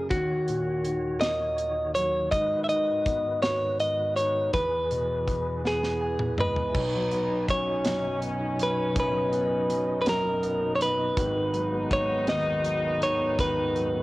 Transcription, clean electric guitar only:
0.11 F#4
1.21 D#5
1.95 C#5
2.31 D#5
2.64 E5
2.69 D#5
3.42 C#5
3.80 D#5
4.16 C#5
4.53 B4
5.67 G#4
6.41 B4
7.51 C#5
8.63 B4
9.00 B4
10.01 B4
10.09 A#4
10.75 C#5
10.82 B4
11.93 C#5
12.29 D#5
13.03 C#5
13.40 B4

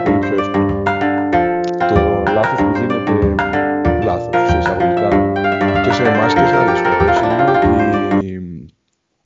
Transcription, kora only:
Already playing: A#2 F3 A#4 E5 G5
0.06 G2
0.23 C5
0.38 D5
0.54 G2
0.86 F5
1.01 D3
1.32 F3 A4
1.80 C4 F4
1.96 D5
2.27 C4
2.43 A#4
2.58 G2
2.75 C5
2.90 D5
3.07 G2
3.39 F5
3.53 D3
3.85 A#2 D5
4.02 A5
4.33 F3 A#4
4.48 G5
4.80 F3
4.97 E5
5.12 G2
5.36 G5
5.44 F5
5.52 E5
5.61 G2 D5
5.68 E5
5.75 F5
5.84 E5
5.92 D5
5.99 C5
6.05 D3 D5
6.15 C5
6.22 A#4
6.29 A4
6.36 F3 A#4
6.45 C5
6.53 A#4
6.60 A4
6.68 G4
6.76 A4
6.85 C4 A#4
6.92 A4
7.00 G4
7.08 F4
7.16 E4
7.23 D4
7.30 C4 E4
7.39 F4
7.48 G4
7.54 F4
7.62 G2
7.79 C5
7.93 D5
8.11 G2

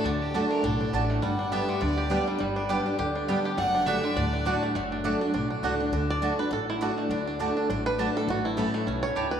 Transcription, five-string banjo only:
Already playing: A3 D4
0.05 D4
0.34 D4
0.51 D4
0.64 D4
0.80 D4
0.94 D4
1.10 A3
1.22 G3
1.39 D4
1.52 B3
1.69 D3
1.82 D4
1.98 G4
2.11 D4
2.28 G3
2.40 G3
2.56 D4
2.69 G4
2.86 D4
2.99 G4
3.15 D4
3.28 B3
3.45 G4
3.58 A3
3.75 D4
3.87 D4
4.04 D3
4.17 D4
4.33 D4
4.46 D4
4.63 A3
4.75 A3
4.92 D4
5.05 D4
5.21 D4
5.34 D4
5.50 D4
5.64 D4
5.80 D4
5.93 D4
6.10 D5
6.23 D4
6.39 B4
6.53 A4
6.70 E4
6.82 F#4
6.98 A3
7.11 D4
7.27 D4
7.40 D4
7.57 D4
7.70 D4
7.86 B4
7.99 D4
8.17 A4
8.30 F#4
8.45 E4
8.58 A4
8.74 A3
8.87 C#4
9.03 C#5
9.16 G4
9.31 B4

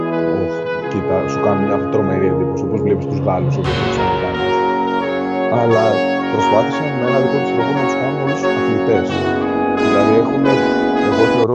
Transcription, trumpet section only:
0.11 B4
0.64 B4
0.82 G#4
3.64 F#4
3.97 A#4
4.32 A#4
4.84 A#4
5.01 C#5
5.52 A#4
5.68 C#5
6.20 A#4
6.37 A#4
6.71 C#5
7.06 C#5
7.58 A#4
7.74 C#5
8.25 C#5
8.42 C#5
8.92 F#5
9.08 F#4
9.42 G#4
9.76 G#4
10.27 G#4
10.44 B4
10.94 G#4
11.11 B4

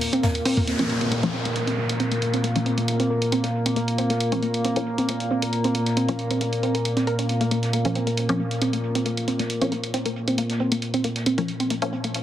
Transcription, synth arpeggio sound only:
0.13 C4
0.23 A#3
0.45 C4
0.57 A#3
0.67 C4
0.79 A#3
1.01 C4
1.12 A#3
1.34 C4
1.45 A#3
1.67 C4
1.78 A#3
2.00 C4
2.11 A#3
2.34 C4
2.44 A#3
2.66 C4
2.78 A#3
3.00 C4
3.10 A#3
3.32 C4
3.44 A#3
3.66 C4
3.76 A#3
3.98 C4
4.10 A#3
4.32 C4
4.43 A#3
4.65 C4
4.76 A#3
4.98 C4
5.09 A#3
5.31 C4
5.42 A#3
5.64 C4
5.75 A#3
5.97 C4
6.09 A#3
6.31 C4
6.41 A#3
6.63 C4
6.75 A#3
6.97 C4
7.07 A#4
7.19 C#4
7.41 A#3
7.51 A#3
7.73 A#3
7.95 C4
8.07 A#3
8.29 C4
8.40 A#3
8.62 C4
8.73 A#3
8.95 C4
9.06 A#3
9.28 C4
9.39 A#3
9.61 C4
9.72 A#3
9.94 C4
10.06 A#3
10.28 C4
10.38 A#3
10.60 C4
10.72 A#3
10.94 C4
11.04 A#3
11.26 C4
11.38 A#3
11.60 C4
11.70 A#3
11.93 C4
12.04 A#3

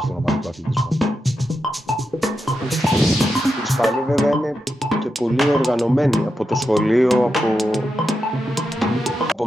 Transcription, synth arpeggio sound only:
0.04 C#3
0.18 C#3
0.28 E3
0.67 C#3
0.77 C#3
0.91 E3
1.26 C#3
1.40 C#3
1.50 E3
1.89 C#3
1.99 C#3
2.13 E3
2.48 C#3
2.62 C#3
2.72 E3
3.11 C#3
3.35 C#4
3.45 C#4
3.70 C#3
4.08 C#3
4.18 C#3
4.33 E3
4.67 C#3
4.82 C#3
4.91 E3
5.30 C#3
5.40 C#3
5.55 E3
5.89 C#3
6.04 C#3
6.13 E3
6.52 C#3
6.62 C#3
6.77 E3
7.11 C#3
7.26 C#3
7.35 E3
7.74 C#3
7.84 C#3
7.99 E3
8.33 C#3
8.48 C#3
8.57 E3
8.96 C#3
9.06 C#3
9.21 E3

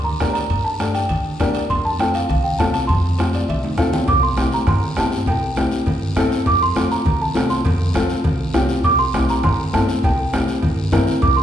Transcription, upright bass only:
Already playing: D2
0.20 D2
0.50 G2
1.10 D2
1.40 D2
1.70 F2
2.29 C2
2.60 C2
2.89 F2
3.49 C2
3.78 C2
4.08 C2
4.37 C2
4.67 G2
4.97 G2
5.26 C2
5.56 C2
5.86 G2
6.16 G2
6.46 F2
6.76 F2
7.06 C2
7.35 C2
7.66 F2
7.95 F2
8.25 C2
8.55 C2
8.84 C2
9.14 C2
9.44 G2
9.74 G2
10.03 C2
10.33 C2
10.63 G2
10.92 G2
11.22 C2

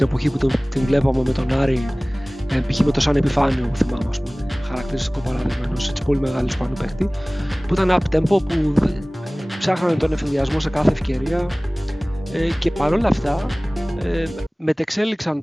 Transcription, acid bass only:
0.01 G2
0.26 D3
0.39 A2
0.51 F2
0.76 G3
1.01 G2
1.14 A#2
1.26 G2
1.39 F3
1.51 A#2
1.64 G1
1.76 A#3
1.89 G2
2.01 G2
2.14 G3
2.26 G2
2.39 G2
2.51 F2
2.64 G3
2.76 G3
2.89 G2
3.01 G3
3.14 G2
3.26 G2
3.39 G2
3.51 F2
3.64 F2
3.76 G2
4.01 G2
4.26 D3
4.39 A2
4.51 F2
4.76 G3
5.01 G2
5.14 A#2
5.26 D3
5.39 A2
5.51 G2
5.64 C3
5.76 G3
5.89 F2
6.01 G2
6.14 G3
6.26 G2
6.39 G2
6.51 F2
6.64 G3
6.76 G3
6.89 G2
7.01 G3
7.14 G2
7.26 G2
7.39 G2
7.51 F2
7.64 F2
7.76 G2
8.01 G2
8.26 D3
8.39 A2
8.51 F2
8.76 G3
9.01 G2
9.14 A#2
9.26 D3
9.39 A2
9.51 G2
9.64 C3
9.76 G3
9.89 F2
10.14 G3
10.26 G2
10.39 G2
10.51 F2
10.64 G3
10.76 G3
10.89 G2
11.01 G3
11.14 G2
11.26 G2
11.39 G2
11.51 F2
11.64 F2
11.76 G2
12.01 G2
12.26 D3
12.39 A2
12.51 F2
12.76 G3
13.01 G2
13.14 A#2
13.26 D3
13.39 A2
13.51 G2
13.64 C3
13.76 G3
13.89 F2
14.01 G2
14.14 G3
14.26 G2
14.39 G2

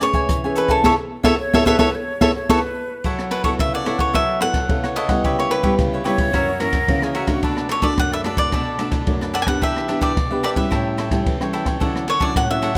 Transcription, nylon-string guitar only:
Already playing: A3
0.01 C#4 G#4 B4
0.30 E3
0.44 C#4 G#4 B4
0.85 E4 G#4 A4
1.25 E4 G#4 A4
1.54 E4 G#4 A4
1.67 E4 G#4 A4
1.79 E4 G#4 A4
2.21 E4 G#4 A4
2.50 E4 G#4 A4
3.05 F#3
3.44 B3 E4 A4
3.60 C#3
3.87 B3 E4 A4
4.15 F#3
4.42 B3 E4 A4
4.69 C#3 B3 E4 A4
5.09 G3 B3 E4
5.25 C#3
5.63 G3 B3 E4
5.79 C#3
6.06 G3 B3 E4
6.34 F#2 E3 A#3 C#4
6.60 E3 A#3 C#4
6.88 C#3 E3 A#3 C#4
7.28 A3 D4 F#4
7.43 B2
7.82 A3 D4 F#4
7.98 F#2
8.25 A3 D4 F#4
8.52 B2
8.79 A3 D4 F#4
9.07 F#2 A3 D4 F#4
9.47 B3 D4 G4
9.62 E3
9.89 B3 D4 G4
10.16 B2
10.31 B3 D4 G4
10.56 G3 C#4 E4
10.72 A2
11.11 G3 C#4 E4
11.26 E3
11.40 G3 C#4 E4
11.81 D3 F#3 C#4 E4
12.21 F#3 C#4 E4
12.36 A2
12.50 F#3 C#4 E4

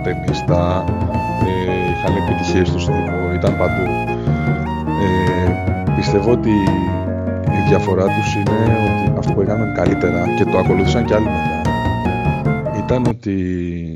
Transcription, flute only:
Already playing: F#5
0.30 G#5
0.49 A5
1.08 A5
1.48 A#5
1.67 G#5
2.07 A#5
2.27 G#5
2.87 G#5
3.07 F5
3.47 F5
3.86 G#5
4.06 G#5
4.26 F5
4.66 A#5
4.85 A#5
5.46 F#5
5.87 G#5
6.27 G#5
6.47 A#5
7.47 G#5
7.86 A#5
8.07 G#5
8.47 A#5
8.67 G#5
9.26 G#5
9.46 F5
9.86 F5
10.26 G#5
10.46 G#5
10.65 F#5
11.05 A#5
11.26 G#5
11.65 A#5
12.05 G#5
12.45 F5
12.65 A5
13.05 A5

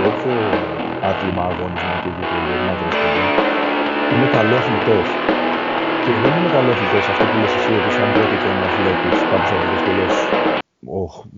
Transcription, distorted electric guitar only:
0.06 E2 B2
0.29 E2 B2 E3
0.54 E2 B2
0.79 E2 B2
1.02 E2 B2 E3
1.28 E2 B2
1.51 E2 B2
1.76 E2 B2 E3
1.99 E2 B2
2.22 E2 B2 E3
2.46 B2 F#3 B3
2.69 B2 F#3
2.91 D3 A3 D4
3.15 A3 D4
3.40 D3 A3 D4
3.63 A3 D4
4.10 D4
4.14 A3
4.34 D3 A3 D4
4.81 E2 B2 E3
5.06 B2 E3
5.30 E2 B2 E3
5.53 E3
5.57 B2
6.02 B2 E3
6.26 E2 B2 E3
6.72 B2 F#3 B3
6.97 F#3 B3
7.20 B2 F#3 B3
7.44 F#3 B3
7.90 F#3 B3
8.16 B2 F#3 B3
8.64 E2 B2 E3
8.89 B2 E3
9.12 E2 B2 E3
9.36 E3
9.41 B2
9.85 B2 E3
10.09 E2 B2
10.13 E3
10.58 D3

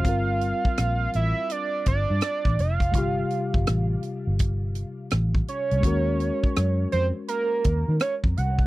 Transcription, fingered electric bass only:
0.06 G1
0.66 muted fingered electric bass stroke
0.79 A#1
1.15 A1
1.88 G1
2.10 G2
2.46 A1
2.59 F1
2.94 G1
3.55 G1
3.68 A1
4.27 G1
5.12 A1
5.72 C2
5.84 D#2
6.45 muted fingered electric bass stroke
6.57 F#2
6.93 F2
7.66 D#2
7.88 D#3
8.24 F2
8.38 C2

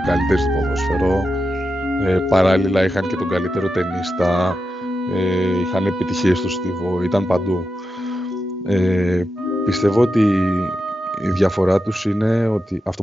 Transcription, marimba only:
0.04 C#4
0.34 G#4
0.93 C#4
1.23 G#4
1.83 C#4
2.12 G#4
2.42 C4
3.02 B3
3.32 F#4
3.91 B3
4.22 F#4
4.81 B3
5.11 F#4
5.41 B3
6.03 B3
6.34 F#4
6.99 B3
7.31 F#4
7.97 B3
8.31 F#4
8.66 B3
9.38 C4
9.42 D#4 G4
9.50 C5

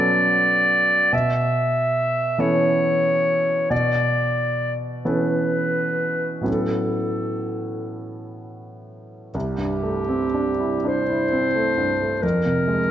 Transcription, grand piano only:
Already playing: B2 F#3 B3 C#4 A4
1.13 B2
2.38 E3 B3 C#4 A4
3.70 B2
5.05 E3 B3 C#4 A4
6.41 A2 F#3 B3 C#4
6.45 A4
9.34 C2
9.58 G2
9.83 A3
10.09 C4
10.34 D4
10.60 E4
10.85 D4
11.10 E4
11.32 C4
11.55 A3
11.78 G2
12.01 A3
12.23 F2
12.46 C3
12.68 G#3

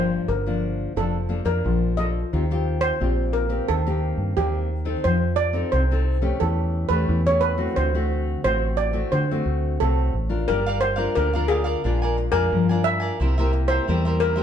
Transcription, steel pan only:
Already playing: C5
0.28 A#4
0.97 A4
1.46 A#4
1.97 D#5
2.81 C5
3.33 A#4
3.68 A4
4.37 G4
5.04 C5
5.36 D5
5.72 C5
6.40 A4
6.89 B4
7.27 C#5
7.41 B4
7.76 C5
8.44 C5
8.77 D5
9.12 C5
9.80 A4
10.48 A#4
10.81 C5
11.15 A#4
11.48 G#4
12.32 A#4
12.84 E5
13.68 C5
14.20 A#4

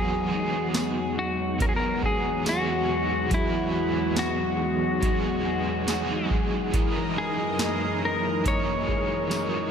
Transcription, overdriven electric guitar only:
Already playing: E3 F#3 B3 D#4 G#4
0.29 B3 D#4 G#4
1.59 F#3 B3 D#4 G#4
2.43 F#3 B3 D#4 G#4
3.28 E3 F#3 B3
3.34 G#4
5.01 F#3 B3 D#4 G#4
5.87 F#3 B3 D#4 G#4
6.71 F#3 D#4 E4
6.76 A#4
8.44 F#3 D#4 E4 A#4
9.30 F#3 D#4 E4 A#4

